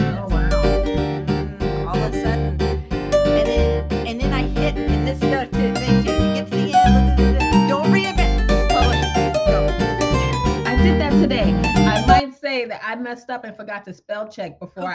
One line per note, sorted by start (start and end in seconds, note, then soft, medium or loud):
0.00 0.16 A1 medium
0.30 0.82 G1 medium
0.30 0.51 D3 medium
0.30 0.51 F3 medium
0.30 0.51 A#3 medium
0.30 0.51 D4 medium
0.30 0.51 G4 medium
0.51 0.81 D5 medium
0.62 0.73 D3 medium
0.62 0.73 F3 medium
0.62 0.74 A#3 medium
0.62 0.74 D4 medium
0.62 0.74 G4 loud
0.83 0.96 A#3 soft
0.83 0.95 D4 medium
0.83 0.95 G4 medium
0.83 1.15 A#4 medium
0.94 1.47 D2 medium
0.94 1.16 D3 medium
0.94 1.16 F3 medium
0.94 1.16 A#3 medium
0.94 1.16 D4 medium
0.94 1.17 G4 medium
1.27 1.38 D3 medium
1.27 1.39 F3 medium
1.27 1.39 A#3 medium
1.27 1.39 D4 medium
1.27 1.39 G4 loud
1.60 2.13 G1 medium
1.60 1.81 D3 medium
1.60 1.81 F3 medium
1.60 1.81 A#3 medium
1.60 1.81 D4 medium
1.60 1.81 G4 medium
1.93 2.04 D3 medium
1.93 2.04 F3 medium
1.93 2.04 A#3 medium
1.93 2.05 D4 medium
1.93 2.05 G4 loud
2.12 2.25 A#3 soft
2.12 2.25 D4 medium
2.12 2.25 G4 medium
2.25 2.78 D2 medium
2.25 2.46 D3 medium
2.25 2.46 F3 medium
2.25 2.46 A#3 medium
2.25 2.47 D4 medium
2.25 2.47 G4 medium
2.59 2.70 D3 medium
2.59 2.70 F3 medium
2.59 2.70 A#3 loud
2.59 2.70 D4 medium
2.59 2.70 G4 medium
2.91 3.44 G1 medium
2.91 3.11 D3 medium
2.91 3.12 F3 medium
2.91 3.12 A#3 medium
2.91 3.12 D4 medium
2.91 3.12 G4 medium
3.12 3.42 D5 loud
3.25 3.35 D3 medium
3.25 3.36 F3 medium
3.25 3.36 A#3 medium
3.25 3.36 D4 medium
3.25 3.36 G4 loud
3.44 3.57 A#3 soft
3.44 3.57 D4 medium
3.44 3.56 G4 medium
3.44 3.75 A#4 medium
3.56 4.09 D2 medium
3.56 3.78 D3 medium
3.56 3.78 F3 medium
3.56 3.78 A#3 medium
3.56 3.78 D4 medium
3.56 3.78 G4 medium
3.90 4.01 D3 medium
3.90 4.01 F3 medium
3.90 4.01 A#3 medium
3.90 4.01 D4 loud
3.90 4.01 G4 medium
4.21 4.74 G1 medium
4.21 4.43 D3 medium
4.21 4.43 F3 medium
4.21 4.43 A#3 medium
4.21 4.44 D4 medium
4.21 4.44 G4 medium
4.56 4.66 D3 medium
4.56 4.66 F3 medium
4.56 4.67 A#3 medium
4.56 4.67 D4 loud
4.56 4.67 G4 loud
4.76 4.87 A#3 soft
4.76 4.87 D4 soft
4.76 4.87 G4 medium
4.87 5.40 D2 medium
4.87 5.08 D3 medium
4.87 5.08 F3 medium
4.87 5.08 A#3 medium
4.87 5.09 D4 medium
4.87 5.09 G4 medium
5.21 5.32 D3 medium
5.21 5.32 F3 medium
5.21 5.32 A#3 medium
5.21 5.33 D4 loud
5.21 5.33 G4 loud
5.52 6.05 C2 medium
5.52 5.74 C3 medium
5.52 5.74 G3 medium
5.52 5.74 A#3 medium
5.52 5.74 D#4 medium
5.52 5.75 G4 medium
5.75 6.05 F5 loud
5.87 5.97 C3 medium
5.87 5.98 G3 medium
5.87 5.98 A#3 medium
5.87 5.98 D#4 medium
5.87 5.98 G4 loud
6.06 6.18 A#3 medium
6.06 6.18 D#4 medium
6.06 6.18 G4 medium
6.06 6.37 D#5 medium
6.18 6.71 G2 medium
6.18 6.39 C3 medium
6.18 6.39 G3 medium
6.18 6.40 A#3 medium
6.18 6.40 D#4 medium
6.18 6.40 G4 medium
6.51 6.62 C3 medium
6.51 6.63 G3 medium
6.51 6.63 A#3 loud
6.51 6.63 D#4 medium
6.51 6.63 G4 medium
6.73 6.86 F#5 loud
6.84 7.36 C2 medium
6.84 7.05 C3 medium
6.84 7.05 G3 medium
6.84 7.05 A#3 medium
6.84 7.06 D#4 medium
6.84 7.06 G4 medium
6.84 7.38 G5 medium
7.17 7.28 C3 loud
7.17 7.28 G3 medium
7.17 7.28 A#3 loud
7.17 7.28 D#4 loud
7.17 7.29 G4 loud
7.39 7.50 A#3 medium
7.39 7.50 D#4 soft
7.39 7.50 G4 medium
7.39 7.51 A5 loud
7.51 8.03 G2 medium
7.51 7.71 C3 medium
7.51 7.71 G3 medium
7.51 7.71 A#3 medium
7.51 7.71 D#4 medium
7.51 7.72 G4 medium
7.51 8.00 A#5 medium
7.83 7.94 C3 medium
7.83 7.94 G3 loud
7.83 7.94 A#3 medium
7.83 7.94 D#4 loud
7.83 7.94 G4 loud
8.04 8.16 G5 medium
8.15 8.67 G1 medium
8.15 8.36 D3 medium
8.15 8.37 F3 medium
8.15 8.37 A#3 medium
8.15 8.37 D4 medium
8.15 8.37 G4 medium
8.15 8.36 F5 medium
8.38 8.49 A4 medium
8.49 8.59 D3 medium
8.49 8.59 F3 loud
8.49 8.59 A#3 medium
8.49 8.60 D4 loud
8.49 8.60 G4 loud
8.49 8.68 D5 medium
8.69 8.82 A#3 soft
8.69 8.81 D4 medium
8.69 8.81 G4 medium
8.69 8.82 F5 loud
8.80 9.32 D2 medium
8.80 9.02 D3 medium
8.80 9.02 F3 medium
8.80 9.02 A#3 medium
8.80 9.02 D4 medium
8.80 9.02 G4 medium
8.80 8.92 G5 medium
8.93 9.02 A5 loud
9.02 9.14 G5 loud
9.14 9.25 D3 medium
9.14 9.25 F3 medium
9.14 9.25 A#3 loud
9.14 9.26 D4 medium
9.14 9.26 G4 loud
9.14 9.33 F5 medium
9.34 9.47 D#5 medium
9.46 9.72 G1 medium
9.46 9.67 D3 medium
9.46 9.67 F3 medium
9.46 9.67 A#3 medium
9.46 9.67 D4 medium
9.46 9.67 G4 medium
9.46 9.66 D5 medium
9.68 9.79 F4 medium
9.78 10.06 A#1 medium
9.78 9.90 D3 medium
9.78 9.90 F3 medium
9.78 9.90 A#3 loud
9.78 9.90 D4 medium
9.78 9.90 G4 loud
9.78 9.99 A4 medium
9.98 10.11 A#3 soft
9.98 10.11 D4 medium
9.98 10.10 G4 medium
9.98 10.12 D5 loud
10.10 10.39 C2 medium
10.10 10.32 D3 medium
10.10 10.32 F3 medium
10.10 10.32 A#3 medium
10.10 10.32 D4 medium
10.10 10.32 G4 medium
10.10 10.32 C5 medium
10.33 10.45 B4 medium
10.44 10.72 D2 medium
10.44 10.56 D3 medium
10.44 10.56 F3 medium
10.44 10.56 A#3 medium
10.44 10.56 D4 loud
10.44 10.56 G4 loud
10.44 10.64 A#4 medium
10.65 11.07 G4 medium
10.76 11.02 D#2 medium
10.76 10.98 D#3 medium
10.76 10.98 G3 medium
10.76 10.98 A#3 medium
10.76 10.98 D4 medium
10.76 10.98 G4 medium
11.08 11.36 A1 medium
11.08 11.21 D#3 medium
11.08 11.21 G3 medium
11.08 11.21 A#3 loud
11.08 11.21 D4 medium
11.08 11.21 G4 medium
11.30 11.42 A#3 soft
11.30 11.42 D4 medium
11.30 11.42 G4 medium
11.41 11.69 A#1 medium
11.41 11.63 D#3 medium
11.41 11.63 G3 medium
11.41 11.63 A#3 medium
11.41 11.63 D4 medium
11.41 11.63 G4 medium
11.64 11.75 A5 loud
11.74 12.02 C2 medium
11.74 11.86 D#3 medium
11.74 11.86 G3 medium
11.74 11.86 A#3 loud
11.74 11.86 D4 loud
11.74 11.86 G4 loud
11.74 11.96 F5 loud
11.96 12.07 G5 loud
12.06 12.20 D2 medium
12.06 12.20 D3 medium
12.06 12.20 A3 medium
12.06 12.20 C4 medium
12.06 12.20 F#4 medium
12.06 12.20 A4 medium
12.06 12.20 F#5 medium